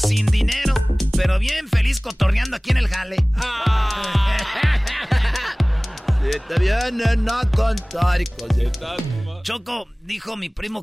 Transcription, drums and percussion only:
0.04 closed hi-hat medium
0.04 shaker soft
0.17 closed hi-hat soft
0.17 shaker soft
0.28 kick loud
0.28 shaker medium
0.52 closed hi-hat loud
0.52 shaker soft
0.65 shaker soft
0.76 kick loud
0.76 cross-stick medium
0.76 shaker soft
1.00 closed hi-hat medium
1.00 shaker soft
1.14 shaker soft
1.24 kick loud
1.49 closed hi-hat medium
1.73 kick loud
1.97 closed hi-hat medium
2.10 closed hi-hat soft
2.21 kick loud
2.45 closed hi-hat loud
2.70 kick loud
2.94 closed hi-hat medium
3.18 kick loud
3.42 closed hi-hat medium
3.66 kick loud
3.91 closed hi-hat medium
4.04 closed hi-hat soft
4.15 kick loud
4.39 closed hi-hat medium
4.63 kick loud
4.87 closed hi-hat medium
5.12 kick loud
5.36 closed hi-hat medium
5.60 kick loud
5.84 closed hi-hat medium
5.98 closed hi-hat soft
6.08 kick loud
6.33 closed hi-hat medium
6.57 kick loud
6.81 closed hi-hat medium
7.05 kick loud
7.29 closed hi-hat medium
7.43 kick medium
7.53 kick loud
7.78 closed hi-hat medium
7.91 closed hi-hat soft
8.02 kick loud
8.26 closed hi-hat medium
8.39 closed hi-hat soft
8.50 kick loud
8.74 closed hi-hat medium
8.99 snare loud
8.99 floor tom loud

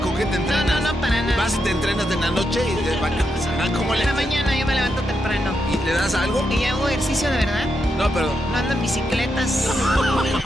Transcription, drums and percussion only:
0.25 china medium
0.68 kick loud
0.68 china medium
1.09 kick medium
1.09 china medium
1.30 kick medium
1.52 china medium
1.94 china medium
2.36 snare loud
2.36 china medium
2.77 china medium
3.20 kick medium
3.20 china medium
3.62 china medium
4.04 kick loud
4.04 crash loud
4.04 china medium
4.46 kick medium
4.46 china medium
4.67 kick medium
4.88 china medium
5.31 china medium
5.72 snare loud
5.72 china medium
6.14 china medium
6.56 kick loud
6.56 china medium
6.99 china medium
7.41 kick loud
7.41 china medium
7.83 kick medium
7.83 china medium
8.05 kick loud
8.26 china medium
8.69 china medium
9.11 snare loud
9.11 china medium
9.53 china medium
9.95 kick medium
9.95 china medium
10.38 high tom medium

